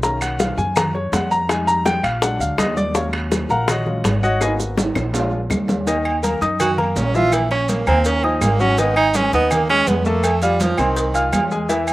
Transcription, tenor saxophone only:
6.61 6.81 F#4 medium
6.80 6.99 A#3 medium
6.98 7.16 C#4 medium
7.15 7.35 F4 loud
7.33 7.50 E4 medium
7.51 7.71 C#4 medium
7.70 7.87 A#3 medium
7.88 8.08 C4 loud
8.07 8.25 C#4 loud
8.24 8.43 F3 medium
8.42 8.62 A#3 medium
8.61 8.81 C#4 loud
8.79 8.96 B3 medium
8.96 9.17 D#4 loud
9.15 9.33 C#4 medium
9.34 9.53 B3 loud
9.52 9.69 A#3 medium
9.70 9.89 C#4 loud
9.88 10.07 B3 medium
10.05 10.26 A#3 medium
10.25 10.42 A3 medium
10.43 10.63 G3 medium
10.61 10.81 F3 medium
10.79 11.33 D#3 medium

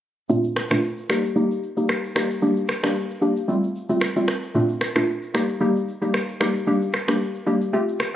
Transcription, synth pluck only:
0.30 0.67 A#2 medium
0.30 0.67 A3 medium
0.30 0.67 C4 medium
0.30 0.68 D4 medium
0.30 0.68 F4 medium
0.71 0.90 A#2 medium
0.71 0.90 A3 medium
0.71 0.90 C4 medium
0.71 0.90 D4 medium
0.71 0.90 F4 medium
1.09 1.30 G3 medium
1.09 1.30 A#3 medium
1.09 1.30 D#4 medium
1.09 1.30 G4 medium
1.36 1.56 G3 medium
1.36 1.56 A#3 medium
1.36 1.57 D#4 medium
1.36 1.57 G4 loud
1.77 2.13 G3 medium
1.77 2.13 A#3 medium
1.77 2.13 D#4 medium
1.77 2.13 G4 medium
2.15 2.40 G3 medium
2.15 2.40 A#3 medium
2.15 2.40 D#4 medium
2.15 2.40 G4 medium
2.42 2.80 G3 medium
2.42 2.80 A#3 medium
2.42 2.80 D4 medium
2.42 2.80 G4 loud
2.83 3.03 G3 medium
2.83 3.03 A#3 medium
2.83 3.03 D4 medium
2.83 3.03 G4 medium
3.21 3.42 G3 medium
3.21 3.42 A#3 medium
3.21 3.42 D4 medium
3.21 3.43 G4 medium
3.48 3.69 G3 loud
3.48 3.69 A3 medium
3.48 3.69 C4 medium
3.48 3.69 F4 loud
3.89 4.09 G3 medium
3.89 4.09 A3 medium
3.89 4.09 C4 medium
3.89 4.09 F4 medium
4.16 4.35 G3 medium
4.16 4.35 A3 medium
4.16 4.36 C4 medium
4.16 4.36 F4 medium
4.55 4.92 A#2 medium
4.55 4.92 A3 medium
4.55 4.92 C4 medium
4.55 4.92 D4 medium
4.55 4.93 F4 loud
4.96 5.15 A#2 medium
4.96 5.15 A3 medium
4.96 5.15 C4 medium
4.96 5.15 D4 medium
4.96 5.15 F4 medium
5.34 5.55 G3 medium
5.34 5.55 A#3 medium
5.34 5.55 D#4 medium
5.34 5.55 G4 medium
5.61 5.81 G3 medium
5.61 5.81 A#3 medium
5.61 5.81 D#4 medium
5.61 5.82 G4 loud
6.02 6.37 G3 medium
6.02 6.37 A#3 medium
6.02 6.38 D#4 medium
6.02 6.38 G4 medium
6.40 6.65 G3 medium
6.40 6.65 A#3 medium
6.40 6.65 D#4 medium
6.40 6.65 G4 medium
6.67 7.05 G3 medium
6.67 7.05 A#3 medium
6.67 7.05 D4 medium
6.67 7.05 G4 loud
7.08 7.27 G3 medium
7.08 7.27 A#3 medium
7.08 7.27 D4 medium
7.08 7.28 G4 medium
7.47 7.67 G3 medium
7.47 7.67 A#3 medium
7.47 7.67 D4 medium
7.47 7.67 G4 medium
7.73 7.94 A3 medium
7.73 7.94 C4 medium
7.73 7.94 F4 medium
7.73 7.94 G4 loud

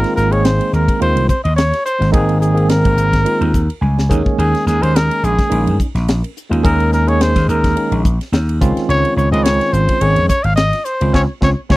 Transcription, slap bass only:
0.17 0.31 G#1 medium
0.33 0.59 G#1 medium
0.73 0.87 D#2 medium
1.02 1.16 D#2 medium
1.16 1.28 C2 medium
1.45 1.71 D#2 medium
2.01 2.13 G#1 medium
2.14 2.81 G#1 medium
2.85 2.96 G#1 medium
2.97 3.24 G#1 medium
3.41 3.68 D#2 medium
3.81 4.08 C#2 medium
4.11 4.25 D#2 medium
4.26 muted slap bass stroke soft
4.38 4.53 D#2 medium
4.66 4.81 D#2 medium
4.82 5.08 D#2 medium
5.23 5.38 A#1 medium
5.51 5.68 A#1 medium
5.67 5.79 G2 medium
5.95 6.21 A#1 medium
6.51 6.63 D#2 medium
6.65 7.32 D#2 medium
7.36 7.48 D#2 medium
7.49 7.75 D#2 medium
7.92 8.18 A#1 medium
8.32 8.59 D#2 medium
8.62 8.76 C#2 medium
8.77 muted slap bass stroke soft
8.89 9.03 C#2 medium
9.17 9.31 C#2 medium
9.32 9.58 C#2 medium
9.73 9.87 G#1 medium
10.01 10.18 G#1 medium
10.16 10.28 F2 medium
10.44 10.71 G#1 medium
11.01 11.13 C#2 medium
11.14 11.25 C#2 medium
11.42 11.53 C#2 medium
11.70 11.76 C#2 loud

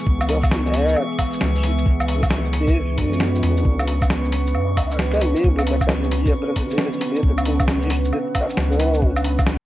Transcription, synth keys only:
0.00 0.02 E3 loud
0.00 1.27 E3 medium
0.00 0.06 G#3 medium
0.00 0.10 B3 loud
0.06 1.29 G#3 medium
0.06 1.31 B3 loud
1.29 1.80 E3 medium
1.33 1.84 G#3 medium
1.33 1.86 B3 medium
1.82 3.07 E3 medium
1.86 3.09 G#3 medium
1.90 3.11 B3 loud
3.10 3.39 E3 loud
3.10 3.40 G#3 medium
3.10 3.41 B3 loud
3.40 3.62 E3 loud
3.40 3.63 G#3 medium
3.44 3.64 B3 loud
3.61 4.86 D4 medium
3.65 4.88 B3 medium
3.65 4.90 C#4 loud
4.87 5.42 B3 medium
4.87 5.39 D4 medium
4.95 5.44 C#4 medium
5.40 6.67 B3 medium
5.40 6.65 D4 medium
5.48 6.69 C#4 loud
6.66 7.19 D3 medium
6.66 7.21 B3 medium
6.74 7.23 C#4 medium
7.18 8.46 B3 medium
7.18 8.44 D4 medium
7.26 8.48 C#4 loud
8.45 8.97 D4 medium
8.49 9.00 B3 medium
8.49 9.02 C#4 medium
8.98 9.57 B3 medium
8.98 9.57 D4 loud
9.06 9.57 C#4 loud

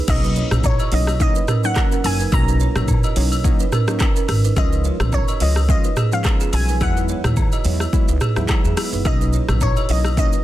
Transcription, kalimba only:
0.24 0.32 D#4 medium
0.24 0.32 B4 medium
0.37 0.47 E4 medium
0.37 0.46 C#5 medium
0.80 0.89 F#4 medium
0.80 0.88 D#5 medium
0.93 1.03 E4 medium
0.93 1.02 C#5 medium
1.36 1.44 D#4 medium
1.36 1.44 B4 medium
1.49 1.59 C#4 medium
1.49 1.58 A#4 medium
1.92 2.01 C#4 medium
1.92 2.00 A#4 medium
2.20 2.29 D#4 medium
2.20 2.28 B4 medium
2.48 2.57 D#4 medium
2.48 2.56 B4 medium
2.61 2.71 E4 medium
2.61 2.71 C#5 medium
3.04 3.13 F#4 medium
3.04 3.12 D#5 medium
3.17 3.27 E4 medium
3.17 3.27 C#5 medium
3.60 3.69 D#4 medium
3.60 3.68 B4 medium
3.73 3.83 C#4 medium
3.73 3.83 A#4 medium
4.17 4.25 C#4 medium
4.17 4.24 A#4 medium
4.45 4.53 D#4 medium
4.45 4.52 B4 medium
4.73 4.81 D#4 medium
4.73 4.80 B4 medium
4.85 4.95 F4 medium
4.85 4.95 C#5 medium
5.29 5.37 F#4 medium
5.29 5.36 D#5 medium
5.41 5.51 F4 medium
5.41 5.51 C#5 medium
5.85 5.93 D#4 medium
5.85 5.93 B4 medium
5.97 6.07 B3 medium
5.97 6.07 G#4 medium
6.41 6.49 B3 medium
6.41 6.49 G#4 medium
6.69 6.77 D#4 medium
6.69 6.77 B4 medium
6.97 7.05 D#4 medium
6.97 7.05 B4 medium
7.10 7.20 E4 medium
7.10 7.19 C#5 medium
7.53 7.61 F#4 medium
7.53 7.61 D#5 medium
7.66 7.76 E4 medium
7.66 7.75 C#5 medium
8.09 8.17 D#4 medium
8.09 8.17 B4 medium
8.22 8.32 B3 medium
8.22 8.31 G#4 medium
8.65 8.74 B3 medium
8.65 8.73 G#4 medium
8.93 9.02 D#4 medium
8.93 9.01 B4 medium
9.21 9.30 D#4 medium
9.21 9.29 B4 medium
9.34 9.44 E4 medium
9.34 9.43 C#5 medium
9.77 9.86 F#4 medium
9.77 9.85 D#5 medium
9.90 10.00 E4 medium
9.90 10.00 C#5 medium
10.34 10.42 D#4 medium
10.34 10.41 B4 medium

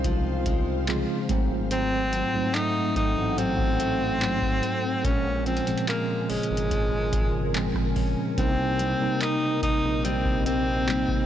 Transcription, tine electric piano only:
0.00 0.88 C#3 medium
0.00 0.88 G#3 medium
0.00 0.89 C4 medium
0.00 0.18 C#4 medium
0.00 1.31 D#4 medium
0.00 0.89 F4 medium
0.88 1.29 C#3 loud
0.88 1.30 G#3 medium
0.88 1.29 C4 medium
0.88 1.30 F4 loud
1.29 2.13 G#2 medium
1.29 2.13 F#3 medium
1.29 2.13 A3 medium
1.29 2.13 C4 loud
2.33 3.51 G#2 medium
2.33 3.51 F#3 medium
2.33 3.52 A3 medium
2.33 3.52 D#4 medium
4.21 4.80 G#2 medium
4.21 4.80 F#3 medium
4.21 4.80 A3 medium
4.21 4.81 C4 medium
5.05 5.49 A#2 medium
5.05 5.49 F3 medium
5.05 5.49 G#3 medium
5.05 5.49 C#4 medium
5.67 6.85 A#2 medium
5.67 6.85 F3 medium
5.67 6.85 G#3 medium
5.67 6.85 C4 medium
7.55 8.13 A#2 medium
7.55 8.14 F3 medium
7.55 8.14 G#3 medium
7.55 8.14 C4 loud
8.38 8.82 C3 medium
8.38 8.82 G3 medium
8.38 8.82 A#3 medium
8.38 8.83 D#4 medium
9.00 10.18 C3 medium
9.00 10.18 G3 medium
9.00 10.18 A#3 medium
9.00 10.19 D#4 medium
10.88 11.25 C3 medium
10.88 11.25 G3 medium
10.88 11.25 A#3 medium
10.88 11.25 D#4 medium

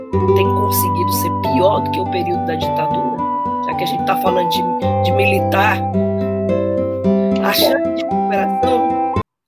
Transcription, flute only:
0.12 1.46 B5 soft
1.44 2.08 A5 soft
2.06 2.63 G5 soft
2.62 3.17 A5 soft
3.17 3.74 B5 soft
3.72 4.27 G5 soft
4.25 4.81 A5 soft
4.82 5.95 G5 medium
5.93 6.50 E5 soft
6.49 6.79 D5 soft
7.04 8.10 E5 medium
8.09 9.15 G5 medium
9.14 9.22 C6 medium

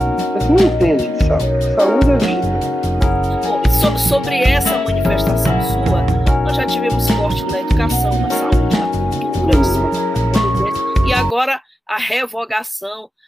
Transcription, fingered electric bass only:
0.41 0.86 A#1 medium
1.00 muted fingered electric bass stroke medium
1.21 1.36 D#2 medium
1.40 1.71 B1 medium
2.02 2.17 A#1 medium
2.43 2.58 F#1 medium
2.84 2.98 F1 medium
3.02 3.34 F#1 loud
3.66 4.11 A#1 medium
4.25 muted fingered electric bass stroke soft
4.46 4.61 F#1 medium
4.88 5.02 F#1 medium
5.06 5.23 G#1 loud
5.28 5.59 A#1 medium
5.69 5.83 G#1 medium
5.88 6.28 A#1 medium
6.28 6.59 B1 medium
6.92 7.36 A#1 medium
7.51 muted fingered electric bass stroke soft
7.71 7.86 D#2 medium
7.91 8.22 B1 medium
8.53 8.67 A#1 medium
8.94 9.08 F#1 medium
9.35 9.49 F1 medium
9.53 9.84 F#1 loud
10.16 10.61 A#1 medium
10.76 muted fingered electric bass stroke soft
10.96 11.11 F#1 medium
11.17 11.30 F#1 loud

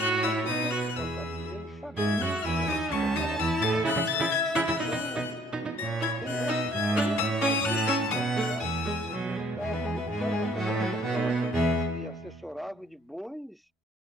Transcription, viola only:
0.00 0.25 F#4 loud
0.23 0.47 E4 loud
0.47 0.71 D#4 medium
0.71 0.79 F#4 medium
0.97 1.47 E4 medium
1.97 2.05 G#4 medium
2.21 2.44 F#4 medium
2.45 2.69 E4 medium
2.68 2.94 D#4 loud
2.92 3.17 C#4 medium
3.15 3.38 D#4 loud
3.40 3.64 E4 loud
3.63 3.83 A4 loud
3.84 3.89 E4 loud
3.97 4.01 E4 medium
4.20 4.25 E4 loud
4.55 4.60 E4 loud
4.68 4.73 E4 medium
4.79 4.84 D#4 loud
4.92 4.96 D#4 medium
5.16 5.21 D#4 medium
5.53 5.58 D#4 loud
5.65 5.70 D#4 medium
6.01 6.12 E4 medium
6.48 6.59 D#4 medium
6.96 7.07 D4 medium
7.41 7.52 C#4 loud
7.87 7.98 C#4 medium
8.36 8.48 A3 medium
8.85 8.97 G#3 medium
9.11 9.38 F#3 medium
9.36 9.60 G#3 medium
9.61 9.73 G#3 medium
9.72 9.86 B3 medium
9.84 9.98 G#3 medium
9.97 10.08 B3 medium
10.09 10.22 G#3 medium
10.20 10.34 B3 medium
10.32 10.46 G#3 medium
10.45 10.56 B3 medium
10.57 10.69 F#3 medium
10.68 10.81 A3 medium
10.80 10.94 F#3 medium
10.93 11.04 A3 medium
11.04 11.18 B3 medium
11.16 11.31 A3 medium
11.29 11.44 B3 medium
11.42 11.52 A3 medium
11.53 11.80 B3 medium

